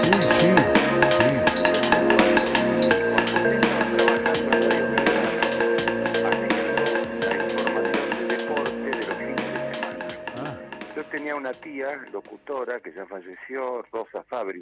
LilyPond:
<<
  \new Staff \with { instrumentName = "Analog synth pad" } { \time 4/4 \key bes \minor \tempo 4 = 167 << { ees''1~ | ees''1 | des''1~ | des''1~ |
des''1~ | des''1 | ees''1~ | ees''1~ |
ees''1~ | ees''1 | } \\ { <bes f' c''>1~ | <bes f' c''>1 | <bes f' c''>1~ | <bes f' c''>1~ |
<bes f' c''>1~ | <bes f' c''>1~ | <bes f' c''>1~ | <bes f' c''>1~ |
<bes f' c''>1~ | <bes f' c''>1 | } >> }
  \new Staff \with { instrumentName = "Synth bell" } { \time 4/4 \key bes \minor r1 | r1 | bes'8 r4 bes'4. bes'8 r8 | r8 bes'4. bes'8 r4 bes'8~ |
bes'4 bes'8 r4 bes'4. | bes'8 r4 bes'4. bes'8 r8 | r1 | r1 |
r1 | r1 | }
  \new Staff \with { instrumentName = "Detuned saw bass" } { \clef bass \time 4/4 \key bes \minor bes,,4. des,4. r8 f,,8~ | f,,4. des,4. c,8 aes,,8 | bes,,4. des,4. r8 f,,8~ | f,,4. des,4 f,,4 r8 |
bes,,4. des,4. r8 f,,8~ | f,,4. des,4 r4 f,,8 | bes,,4. des,4. r8 f,,8~ | f,,4. des,4 f,,4 r8 |
bes,,4. des,4. r8 f,,8~ | f,,4. des,4. c,8 aes,,8 | }
  \new DrumStaff \with { instrumentName = "Drums" } \drummode { \time 4/4 <hh bd>16 <ss tamb>16 tamb16 <hh ss>16 hh8 ss8 <hh ss sn>8. ss16 hh16 <hh ss>16 bd8 | <hh bd ss>16 tamb16 <ss tamb>16 hh16 hh16 ss8 ss16 <hh sn>8 <bd ss tamb>16 hh16 <hh ss>8. tamb16 | <hh bd ss>8. <hh ss>16 hh16 ss8. <hh ss sn>8 ss8 hh16 <hh ss>16 bd16 ss16 | <hh bd>8 ss16 hh16 <hh ss>8. ss16 <hh sn>16 ss16 <bd sn>8 <hh ss>16 hh16 ss8 |
<hh bd>16 ss8 <hh ss>16 hh8 ss8 <hh ss sn>8. ss16 hh16 <hh ss>16 bd8 | <hh bd>16 ss16 ss16 hh16 hh16 ss8 ss16 <hh sn>8 <bd ss sn>8 <hh ss>16 hh8 ss16 | <hh bd ss>8. <hh ss>16 hh16 ss8. <hh ss sn>8 ss8 hh16 <hh ss>16 bd16 ss16 | <hh bd>8 ss16 hh16 <hh ss>8. ss16 <hh sn>16 ss16 <bd sn>8 <hh ss>16 hh16 ss8 |
<hh bd>16 ss8 <hh ss>16 hh8 ss8 <hh ss sn>8. ss16 hh16 <hh ss>16 bd8 | <hh bd ss>8 ss16 hh16 hh16 ss8 ss16 <hh sn>8 <bd ss sn>16 hh16 <hh ss>16 hh8. | }
>>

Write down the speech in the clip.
Uy, sí, sí. En el 74. Y, y Juan José estaba trabajando en Radio Belgrano haciendo la información de deporte de los fines de semana. Ah. Yo tenía una tía locutora que ya falleció, Rosa Fabri